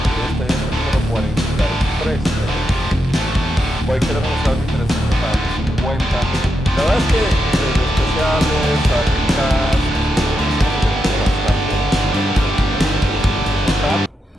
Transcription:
<<
  \new Staff \with { instrumentName = "Distorted electric guitar" } { \clef bass \time 4/4 \key d \minor \tempo 4 = 136 <d, a, d>8 <d, a,>8 <d, a,>8 <d, a, d>8 <d, a,>8 <d, a,>8 <d, a,>8 <d, a, d>8 | <d, a, d>8 <d, a,>8 <d, a,>8 <d, a, d>8 <f, c f>8 <f, c>8 <a, e a>8 <a, e a>8 | <d, a, d>8 <d, a,>8 <d, a,>8 <d, a, d>8 <d, a,>8 <d, a,>8 <d, a,>8 <d, a, d>8 | <d, a, d>8 <d, a,>8 <d, a,>8 <d, a, d>8 <f, c f>8 <f, c>8 <f, c f>8 <f, c f>8 |
<d, a, d>2.~ <d, a, d>8 <d, a, d>8 | <d, a, d>2.~ <d, a, d>8 <d, a, d>8 | <g, d g>2.~ <g, d g>8 <g, d g>8 | <g, d g>2.~ <g, d g>8 <g, d g>8 | }
  \new Staff \with { instrumentName = "Fingered electric bass" } { \clef bass \time 4/4 \key d \minor d,,8 d,,8 d,,8 d,,8 d,,8 d,,8 d,,8 a,,8 | d,,8 d,,8 d,,8 e,,8 f,,8 f,,8 a,,8 e,8 | d,,8 d,,8 d,,8 d,,8 d,,8 d,,8 d,,8 a,,8 | d,,8 d,,8 d,,8 e,,8 f,,8 f,,8 f,,8 cis,8 |
d,,8 d,,8 d,,8 d,,8 d,,8 d,,8 d,,8 d,8 | d,,8 d,,8 d,,8 d,,8 d,,8 d,,8 d,,8 d,8 | g,,8 g,,8 g,,8 g,,8 g,,8 g,,8 g,,8 g,8 | g,,8 g,,8 g,,8 g,,8 g,,8 g,,8 g,,8 g,8 | }
  \new DrumStaff \with { instrumentName = "Drums" } \drummode { \time 4/4 <hho bd>4 <hho sn>4 <hho bd>4 <hho sn>8 bd8 | <hho bd>4 <hho sn>4 <hho bd>8 bd8 <hho sn>8 bd8 | <hho bd>4 <hho sn>4 <hho bd>4 <hho sn>8 bd8 | bd16 bd8 bd16 bd8 bd16 bd16 bd16 sn16 bd8 bd16 sn16 bd16 sn16 |
<cymc bd>8 <cymc bd>8 <cymc sn>8 <cymc bd>8 <cymc bd>8 cymc8 <cymc sn>8 cymc16 sn16 | <cymc bd>8 <cymc bd>8 <cymc sn>8 <cymc bd>8 <cymc bd>8 cymc8 <cymc sn>8 cymc16 sn16 | <cymc bd>8 <cymc bd>8 <cymc sn>8 <cymc bd sn>8 <cymc bd>8 cymc8 <cymc sn>8 cymc8 | <cymc bd>8 <cymc bd>8 <cymc sn>8 <cymc bd>8 <cymc bd>8 cymc8 <cymc sn>8 cymc8 | }
>>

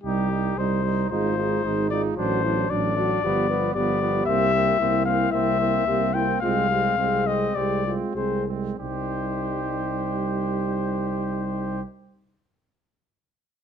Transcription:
<<
  \new Staff \with { instrumentName = "Trumpet" } { \time 4/4 \key c \minor \tempo 4 = 108 g'4 c''4 c''4. d''8 | c''4 d''2 d''4 | e''4. f''8 e''4. g''8 | f''4. ees''8 d''8 r8 c''8 r8 |
c''1~ | c''1 | }
  \new Staff \with { instrumentName = "French horn" } { \time 4/4 \key c \minor r2 f'4 ees'8 f'8 | fis'8 e'8 d'8 fis'8 g'8 b'8 g'4~ | g'4 e'2 g'8 e'8 | f'8 g'8 aes'4 g'8 f'8 aes'8 r8 |
ees'1~ | ees'1 | }
  \new Staff \with { instrumentName = "Trumpet" } { \time 4/4 \key c \minor ees'8 ees'8 ees'8 ees'8 ees'8 ees'8 ees'8 ees'8 | d'8 d'8 d'8 d'8 b8 b8 b8 b8 | c'8 c'8 c'8 c'8 c'8 c'8 c'8 c'8 | c'8 c'8 c'8 c'8 c'8 c'8 c'8 c'8 |
g'1~ | g'1 | }
  \new Staff \with { instrumentName = "Trombone" } { \clef bass \time 4/4 \key c \minor g8 g8 g8 g8 aes8 aes8 aes8 aes8 | fis8 fis8 fis8 fis8 f8 f8 f8 f8 | bes8 bes8 bes8 bes8 bes8 bes8 bes8 bes8 | aes8 aes8 aes8 aes8 aes8 aes8 aes8 aes8 |
g1~ | g1 | }
  \new Staff \with { instrumentName = "Tuba" } { \clef bass \time 4/4 \key c \minor c,4 c,4 aes,,4 aes,,4 | a,,4 a,,4 g,,4 g,,4 | c,4 c,4 c,4 c,4 | c,4 c,4 c,4 c,4 |
c,1~ | c,1 | }
>>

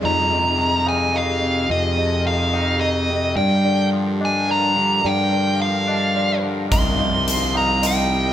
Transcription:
<<
  \new Staff \with { instrumentName = "Lead electric guitar" } { \time 3/4 \key f \dorian \tempo 4 = 108 bes''4. aes''8 f''4 | ees''4 f''4 ees''4 | g''4 r8 aes''8 bes''4 | g''4 f''4. r8 |
c'''4. bes''8 g''4 | }
  \new Staff \with { instrumentName = "Felt piano" } { \time 3/4 \key f \dorian ees''8 ees''4 f''8 ees''4 | ees''8 ees''4 f''8 ees''4 | d''8 d''4 ees''8 d''4 | d''8 d''4 ees''8 d''4 |
ees''8 ees''4 f''8 ees''4 | }
  \new Staff \with { instrumentName = "String section" } { \time 3/4 \key f \dorian << { <f' g' ees''>2.~ | <f' g' ees''>2. | <bes' f''>2.~ | <bes' f''>2.~ |
<bes' f''>2. | } \\ { <f aes'>2.~ | <f aes'>2. | g2.~ | g2. |
<c g ees''>2. | } >> }
  \new Staff \with { instrumentName = "Clean electric guitar" } { \clef bass \time 3/4 \key f \dorian f,8 c8 ees8 ees'8 ees8 c8 | f,8 c8 ees8 ees'8 ees8 c8 | g,8 d8 f8 d'8 f8 d8 | g,8 d8 f8 d'8 f8 d8 |
c8 f8 f8 ees'8 f8 c8 | }
  \new Staff \with { instrumentName = "Fingered electric bass" } { \clef bass \time 3/4 \key f \dorian f,2. | f,2. | g,2. | g,2. |
c,2. | }
  \new DrumStaff \with { instrumentName = "Drums" } \drummode { \time 3/4 r4 r4 r4 | r4 r4 r4 | r4 r4 r4 | r4 r4 r4 |
<hh bd>4 hh4 hh4 | }
>>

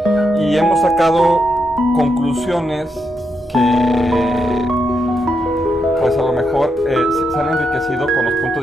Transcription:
\new Staff \with { instrumentName = "Handbells" } { \time 3/4 \key b \major \tempo 4 = 105 << { dis''4 gis''4 ais''4 | b''2 r4 | a''4 b''4 cis'''4 | b''4 e''4. r8 |
e'''4 fis'''4 gis'''4 | } \\ { <gis b'>4 <e' b' e''>4 <fis' e''>4 | b4 <fis' dis''>4 <fis' dis''>4 | \tuplet 3/2 { b8 dis''8 fis''8 dis''8 fis''8 fis'8 dis''8 fis'8 fis''8 } | \tuplet 3/2 { e'8 b'8 gis'8 b'8 gis'8 b'8 gis'8 b'8 gis'8 } |
\tuplet 3/2 { e'8 ais'8 fis''8 ais'8 fis''8 fis'8 ais'8 fis'8 fis''8 } | } >> }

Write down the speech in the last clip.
y hemos sacado conclusiones que pues a lo mejor eh, se han enriquecido con los puntos